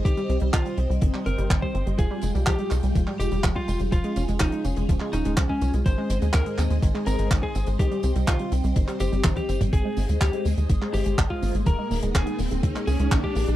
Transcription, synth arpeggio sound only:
\new Staff \with { instrumentName = "Synth arpeggio sound" } { \clef bass \time 4/4 \key aes \major \tempo 4 = 124 ees16 g16 c'16 g16 ees16 g16 c'16 g16 ees16 g16 c'16 g16 ees16 g16 c'16 g16 | f16 g16 aes16 g16 f16 g16 aes16 g16 f16 g16 aes16 g16 f16 g16 aes16 g16 | f16 aes16 des'16 aes16 f16 aes16 des'16 aes16 f16 aes16 des'16 aes16 f16 aes16 des'16 aes16 | ees16 aes16 c'16 aes16 ees16 aes16 c'16 aes16 ees16 aes16 c'16 aes16 ees16 aes16 c'16 aes16 |
ees16 g16 c'16 g16 ees16 g16 c'16 g16 ees16 g16 c'16 g16 ees16 g16 c'16 g16 | ees16 aes16 c'16 aes16 ees16 aes16 c'16 aes16 ees16 aes16 c'16 aes16 ees16 aes16 c'16 aes16 | ees16 aes16 bes16 aes16 ees16 aes16 bes16 aes16 ees16 aes16 bes16 aes16 ees16 aes16 bes16 aes16 | }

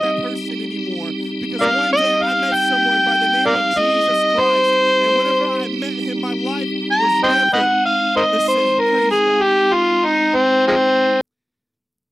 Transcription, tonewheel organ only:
\new Staff \with { instrumentName = "Tonewheel organ" } { \time 12/8 \key c \minor \tempo 4. = 64 <g c' ees' g'>1. | <aes des' e' aes'>8 <g c' ees' g'>1~ <g c' ees' g'>4. | <aes c' ees'>1. | }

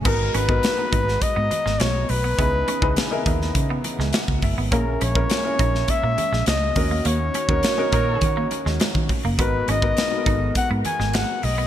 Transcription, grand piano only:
\new Staff \with { instrumentName = "Grand piano" } { \time 4/4 \key gis \minor \tempo 4 = 103 <b dis' fis' ais'>8 r16 <b dis' fis' ais'>8 <b dis' fis' ais''>4. r4 r16 | <dis' e' gis' b'>8 r16 <dis' e' gis' b'>8 <dis' e' gis' ais'>4. r16 fis''8 e''8 | <cis' e' gis' ais'>8 r16 <cis' e' gis' ais'>8 <cis' e' gis' ais'>4. r8. <cis' dis' fis' ais'>8~ | <cis' dis' fis' ais'>8 r16 <cis' dis' fis' ais'>8 <cis' dis' fis' ais'>4. r4 r16 |
<b dis' fis' ais'>8 r16 <b dis' fis' ais'>8 <b dis' fis' a' ais'>4. r4 r16 | }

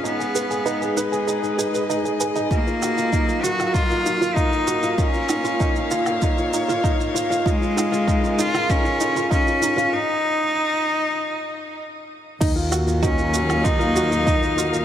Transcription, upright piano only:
\new Staff \with { instrumentName = "Upright piano" } { \time 4/4 \key ees \minor \tempo 4 = 97 ees'16 aes'16 ces''16 aes'16 ees'16 aes'16 ces''16 aes'16 ees'16 aes'16 ees'16 ces''16 ees'16 aes'16 aes''16 ees'16 | ees'16 f'16 ges'16 f'16 ees'16 f'16 ges'16 f'16 ees'16 f'16 ges'16 f'16 ees'16 f'16 ges'16 f'16 | ees'16 f'16 f'16 f'16 ees'16 f'16 f'16 f'16 ees'16 f'16 f'16 f'16 ees'16 f'16 f'16 f'16 | ees'16 f'16 f'16 f'16 ees'16 f'16 f'16 f'16 ees'16 f'16 f'16 f'16 ees'16 f'16 f'16 f'16 |
r1 | ees'16 f'16 ges'16 f'16 ees'16 f'16 ges'16 f'16 ees'16 f'16 ges'16 f'16 ees'16 f'16 ges'16 f'16 | }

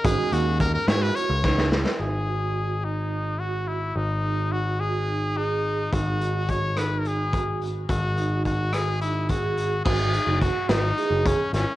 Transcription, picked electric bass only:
\new Staff \with { instrumentName = "Picked electric bass" } { \clef bass \time 7/8 \key fis \mixolydian \tempo 4 = 107 gis,,16 r16 dis,4 gis,8 r16 cis,4~ cis,16 | gis,,2.~ gis,,8 | gis,,2.~ gis,,8 | gis,,2.~ gis,,8 |
gis,,2.~ gis,,8 | gis,,8. fis,,8 r16 gis,,8 r16 fis,,8 r16 gis,,16 r16 | }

